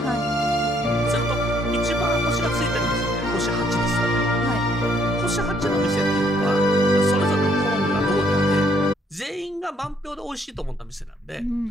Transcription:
0.00 0.80 D2 medium
0.00 0.81 D2 medium
0.00 0.81 D3 medium
0.00 0.81 F3 medium
0.00 0.04 A3 medium
0.00 0.23 A3 medium
0.00 0.81 D4 medium
0.00 0.04 F4 medium
0.00 0.23 F4 medium
0.00 0.05 D5 medium
0.00 0.86 F5 loud
0.00 0.84 F5 loud
0.00 0.85 F6 loud
0.04 0.81 A3 medium
0.04 0.81 F4 medium
0.04 0.83 D5 medium
0.04 0.81 D5 medium
0.24 0.44 D4 medium
0.24 0.44 A4 medium
0.44 0.64 A3 medium
0.44 0.64 F4 medium
0.64 0.85 D4 medium
0.64 0.84 A4 medium
0.84 3.19 A#1 medium
0.84 5.58 A#1 medium
0.84 5.57 A#2 medium
0.84 3.19 A#2 medium
0.84 5.45 F3 medium
0.84 1.03 A#3 medium
0.84 5.45 D4 medium
0.84 1.03 F4 medium
0.84 1.63 D5 loud
0.84 1.63 D5 medium
0.84 1.63 D6 loud
0.84 1.63 F6 medium
1.04 1.24 D4 medium
1.04 1.24 A#4 medium
1.25 1.45 A#3 medium
1.25 1.45 F4 medium
1.44 1.64 D4 medium
1.44 1.64 A#4 medium
1.64 1.83 A#3 medium
1.64 2.40 A#3 medium
1.64 1.83 F4 medium
1.64 2.41 F4 medium
1.64 2.15 D5 loud
1.64 2.43 D5 medium
1.64 2.94 D5 medium
1.64 2.41 D5 medium
1.64 2.43 D6 loud
1.64 2.92 F6 medium
1.84 2.04 D4 medium
1.84 2.04 A#4 medium
2.03 2.24 A#3 medium
2.03 2.24 F4 medium
2.24 2.44 D4 medium
2.24 2.44 A#4 medium
2.43 2.62 A#3 medium
2.43 3.19 A#3 medium
2.43 2.62 F4 medium
2.43 3.19 F4 medium
2.43 3.23 C5 loud
2.43 3.24 C5 loud
2.43 3.20 D5 medium
2.43 3.23 C6 loud
2.63 2.83 D4 medium
2.63 2.83 A#4 medium
2.84 3.03 A#3 medium
2.84 3.03 F4 medium
3.03 3.23 D4 medium
3.03 3.23 A#4 medium
3.23 5.57 A#1 medium
3.23 5.57 A#2 medium
3.23 3.41 A#3 medium
3.23 3.42 F4 medium
3.23 4.42 A#4 loud
3.23 4.40 A#4 loud
3.23 4.78 D5 loud
3.23 4.39 A#5 loud
3.23 4.79 F6 medium
3.43 3.63 D4 medium
3.43 3.63 A#4 medium
3.63 3.82 A#3 medium
3.63 3.83 F4 medium
3.82 4.02 D4 medium
3.82 4.02 A#4 medium
4.02 4.78 A#3 medium
4.02 4.21 A#3 medium
4.02 4.78 F4 medium
4.02 4.21 F4 medium
4.02 4.78 D5 medium
4.22 4.42 D4 medium
4.22 4.42 A#4 medium
4.41 4.62 A#3 medium
4.41 4.62 F4 medium
4.41 4.81 A#4 medium
4.41 4.84 A#4 loud
4.41 4.81 A#5 loud
4.63 4.82 D4 medium
4.63 4.82 A#4 medium
4.82 5.01 A#3 medium
4.82 5.58 A#3 medium
4.82 5.01 F4 medium
4.82 5.58 F4 medium
4.82 5.60 D5 medium
4.82 5.22 D5 loud
4.82 5.58 D5 medium
4.82 5.22 D6 loud
4.82 5.60 F6 medium
5.02 5.22 D4 medium
5.02 5.22 A#4 medium
5.22 5.42 A#3 medium
5.22 5.42 F4 medium
5.41 5.61 D4 medium
5.41 5.61 A#4 medium
5.61 8.94 G1 medium
5.61 7.97 G1 medium
5.61 8.94 G2 medium
5.61 7.97 G2 medium
5.61 8.94 G3 medium
5.61 8.94 D4 medium
5.61 6.37 D4 medium
5.61 6.37 G4 medium
5.61 6.37 B4 loud
5.61 8.94 D5 medium
5.61 6.37 B5 loud
5.61 8.94 G6 medium
6.40 7.99 B3 medium
6.40 7.17 B3 medium
6.40 7.17 G4 medium
6.40 6.81 A4 medium
6.40 7.22 B4 loud
6.40 7.19 B4 medium
6.40 7.17 D5 medium
6.40 7.19 B5 loud
6.81 7.19 G4 medium
7.20 7.96 B3 medium
7.20 7.59 G4 medium
7.20 7.96 G4 medium
7.20 8.00 A4 loud
7.20 7.97 D5 medium
7.20 7.99 A5 loud
7.60 8.80 A4 medium
8.00 8.94 G1 medium
8.00 8.94 G2 medium
8.00 8.40 B3 medium
8.00 8.79 B4 loud
8.00 8.78 B4 loud
8.00 8.80 B5 loud
8.41 8.81 D4 medium
8.79 8.94 G3 medium
8.79 8.94 B3 medium
8.79 8.94 G4 medium
8.79 8.94 B4 loud
8.79 8.94 D5 medium
8.79 8.94 B5 loud

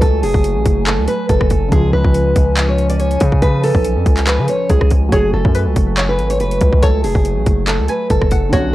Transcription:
0.00 0.25 C#2 loud
0.00 1.66 F#3 medium
0.00 1.69 F#3 medium
0.00 1.68 A3 medium
0.00 1.69 A3 medium
0.00 1.70 F#4 medium
0.00 0.21 A4 loud
0.00 1.69 G#5 medium
0.00 kick loud
0.00 closed hi-hat medium
0.23 0.34 F1 loud
0.23 0.83 G#4 medium
0.23 open hi-hat medium
0.34 0.57 F#1 loud
0.34 kick loud
0.44 closed hi-hat medium
0.56 0.65 A1 loud
0.66 1.00 F#1 loud
0.66 kick loud
0.66 closed hi-hat medium
0.87 1.06 A4 medium
0.87 clap loud
0.87 closed hi-hat medium
0.98 1.08 C#2 loud
1.08 1.28 B4 medium
1.08 closed hi-hat medium
1.29 1.70 F#1 loud
1.29 1.69 A4 medium
1.29 kick medium
1.29 closed hi-hat medium
1.41 kick loud
1.41 cross-stick loud
1.50 kick medium
1.50 closed hi-hat medium
1.68 1.92 C#2 loud
1.68 5.07 C#3 medium
1.68 5.08 F3 medium
1.68 5.09 F3 medium
1.68 5.09 C#4 medium
1.68 1.92 G#4 loud
1.68 8.49 G#5 medium
1.68 kick loud
1.68 closed hi-hat medium
1.76 5.10 F4 medium
1.93 2.04 C#2 loud
1.93 2.64 B4 medium
2.04 2.35 C#2 loud
2.04 kick medium
2.14 closed hi-hat medium
2.36 3.18 C#2 loud
2.36 kick loud
2.36 closed hi-hat medium
2.57 clap loud
2.57 closed hi-hat medium
2.68 2.88 C#5 medium
2.78 closed hi-hat soft
2.89 2.99 D5 medium
2.89 closed hi-hat medium
3.00 3.40 C#5 medium
3.00 closed hi-hat medium
3.11 closed hi-hat medium
3.20 3.73 C#3 loud
3.20 kick medium
3.20 closed hi-hat medium
3.32 kick medium
3.42 3.62 B4 loud
3.42 kick loud
3.42 closed hi-hat medium
3.64 4.24 A4 medium
3.64 open hi-hat medium
3.75 3.98 B1 loud
3.75 kick loud
3.85 closed hi-hat medium
3.96 4.06 F2 loud
4.06 4.40 C#2 loud
4.06 kick loud
4.06 closed hi-hat medium
4.17 clap medium
4.17 closed hi-hat medium
4.27 4.47 B4 medium
4.27 clap loud
4.27 closed hi-hat medium
4.39 4.48 C#3 loud
4.48 4.69 C#5 medium
4.48 closed hi-hat medium
4.70 5.11 C#2 loud
4.70 4.90 G#4 medium
4.70 kick medium
4.70 closed hi-hat medium
4.81 kick medium
4.81 cross-stick loud
4.91 kick medium
4.91 closed hi-hat medium
5.09 5.33 F#1 loud
5.09 8.47 F#3 medium
5.09 8.49 F#3 medium
5.09 8.49 A3 medium
5.09 5.52 C#5 loud
5.09 kick loud
5.09 closed hi-hat medium
5.13 8.51 F#4 medium
5.13 5.32 G#4 loud
5.33 5.44 F#1 loud
5.33 6.05 A4 medium
5.45 5.68 F#2 loud
5.45 kick loud
5.55 5.95 B4 medium
5.55 closed hi-hat medium
5.66 5.76 C#2 medium
5.76 6.20 F#1 loud
5.76 kick loud
5.76 closed hi-hat medium
5.97 6.79 C#5 medium
5.97 clap loud
5.97 closed hi-hat medium
6.09 6.29 B4 medium
6.19 6.42 G#1 loud
6.19 closed hi-hat soft
6.30 6.39 C#5 medium
6.30 closed hi-hat medium
6.40 6.60 F#1 loud
6.40 6.80 B4 medium
6.40 closed hi-hat medium
6.51 closed hi-hat medium
6.61 7.05 C#2 loud
6.61 kick medium
6.61 closed hi-hat medium
6.73 kick medium
6.83 7.02 A4 loud
6.83 7.23 C#5 loud
6.83 kick loud
6.83 closed hi-hat medium
7.04 7.15 F1 loud
7.04 7.64 G#4 medium
7.04 open hi-hat medium
7.15 7.38 F#1 loud
7.15 kick loud
7.25 closed hi-hat medium
7.36 7.46 A1 medium
7.46 7.81 F#1 loud
7.46 kick loud
7.46 closed hi-hat medium
7.67 7.87 A4 medium
7.67 clap loud
7.67 closed hi-hat medium
7.79 7.88 C#2 loud
7.88 8.09 B4 medium
7.88 8.29 G#5 medium
7.88 closed hi-hat medium
8.10 8.51 F#1 loud
8.10 8.50 A4 medium
8.10 kick medium
8.10 closed hi-hat medium
8.22 kick loud
8.22 cross-stick loud
8.31 8.52 F#5 medium
8.31 kick medium
8.31 closed hi-hat medium
8.49 8.73 B1 loud
8.49 8.75 D3 medium
8.49 8.75 B3 medium
8.49 8.75 C#4 medium
8.49 8.72 F#4 loud
8.49 8.75 C#5 loud
8.49 kick loud
8.49 closed hi-hat medium
8.57 8.75 C#4 medium

